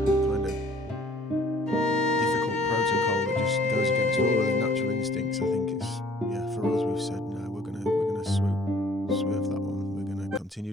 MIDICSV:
0, 0, Header, 1, 7, 480
1, 0, Start_track
1, 0, Tempo, 819672
1, 528, Time_signature, 6, 3, 24, 8
1, 6075, End_track
2, 0, Start_track
2, 0, Title_t, "Harmonica"
2, 0, Program_c, 0, 22
2, 6044, Note_on_c, 0, 79, 72
2, 6075, Note_off_c, 0, 79, 0
2, 6075, End_track
3, 0, Start_track
3, 0, Title_t, "Cello"
3, 0, Program_c, 1, 42
3, 1000, Note_on_c, 1, 70, 86
3, 1462, Note_off_c, 1, 70, 0
3, 1474, Note_on_c, 1, 70, 79
3, 1937, Note_off_c, 1, 70, 0
3, 1942, Note_on_c, 1, 72, 72
3, 3125, Note_off_c, 1, 72, 0
3, 6075, End_track
4, 0, Start_track
4, 0, Title_t, "Nylon-string guitar"
4, 0, Program_c, 2, 24
4, 0, Note_on_c, 2, 48, 79
4, 0, Note_on_c, 2, 62, 53
4, 41, Note_on_c, 2, 67, 58
4, 504, Note_off_c, 2, 62, 0
4, 516, Note_off_c, 2, 48, 0
4, 523, Note_on_c, 2, 48, 61
4, 763, Note_on_c, 2, 63, 37
4, 1001, Note_off_c, 2, 63, 0
4, 1003, Note_on_c, 2, 58, 41
4, 1008, Note_on_c, 2, 63, 46
4, 1010, Note_off_c, 2, 67, 0
4, 1012, Note_on_c, 2, 70, 49
4, 1718, Note_off_c, 2, 70, 0
4, 1725, Note_on_c, 2, 70, 51
4, 1937, Note_off_c, 2, 70, 0
4, 1939, Note_off_c, 2, 63, 0
4, 1957, Note_off_c, 2, 48, 0
4, 1964, Note_on_c, 2, 48, 53
4, 1965, Note_off_c, 2, 58, 0
4, 2199, Note_on_c, 2, 67, 43
4, 2441, Note_off_c, 2, 67, 0
4, 2445, Note_on_c, 2, 60, 44
4, 2450, Note_on_c, 2, 69, 48
4, 2451, Note_on_c, 2, 67, 46
4, 3163, Note_off_c, 2, 69, 0
4, 3170, Note_on_c, 2, 69, 46
4, 3370, Note_off_c, 2, 48, 0
4, 3372, Note_off_c, 2, 60, 0
4, 3375, Note_off_c, 2, 67, 0
4, 3376, Note_off_c, 2, 69, 0
4, 3400, Note_on_c, 2, 46, 63
4, 3637, Note_on_c, 2, 65, 49
4, 3878, Note_off_c, 2, 65, 0
4, 3881, Note_on_c, 2, 62, 47
4, 3886, Note_on_c, 2, 65, 42
4, 3889, Note_on_c, 2, 69, 56
4, 4594, Note_off_c, 2, 69, 0
4, 4601, Note_on_c, 2, 69, 56
4, 4808, Note_off_c, 2, 46, 0
4, 4809, Note_off_c, 2, 62, 0
4, 4810, Note_off_c, 2, 69, 0
4, 4812, Note_off_c, 2, 65, 0
4, 4836, Note_on_c, 2, 43, 58
4, 5076, Note_on_c, 2, 62, 44
4, 5312, Note_off_c, 2, 62, 0
4, 5318, Note_on_c, 2, 60, 46
4, 5320, Note_on_c, 2, 62, 46
4, 5327, Note_on_c, 2, 72, 54
4, 6041, Note_off_c, 2, 72, 0
4, 6048, Note_on_c, 2, 72, 47
4, 6075, Note_off_c, 2, 43, 0
4, 6075, Note_off_c, 2, 60, 0
4, 6075, Note_off_c, 2, 62, 0
4, 6075, Note_off_c, 2, 72, 0
4, 6075, End_track
5, 0, Start_track
5, 0, Title_t, "String section"
5, 0, Program_c, 3, 48
5, 0, Note_on_c, 3, 48, 80
5, 0, Note_on_c, 3, 55, 69
5, 0, Note_on_c, 3, 62, 71
5, 0, Note_on_c, 3, 67, 89
5, 503, Note_off_c, 3, 62, 0
5, 505, Note_off_c, 3, 67, 0
5, 510, Note_off_c, 3, 48, 0
5, 512, Note_off_c, 3, 55, 0
5, 6075, End_track
6, 0, Start_track
6, 0, Title_t, "Fretless electric bass"
6, 0, Program_c, 4, 35
6, 0, Note_on_c, 4, 36, 83
6, 503, Note_off_c, 4, 36, 0
6, 6075, End_track
7, 0, Start_track
7, 0, Title_t, "Drums"
7, 35, Note_on_c, 9, 51, 53
7, 94, Note_off_c, 9, 51, 0
7, 280, Note_on_c, 9, 51, 51
7, 339, Note_off_c, 9, 51, 0
7, 6075, End_track
0, 0, End_of_file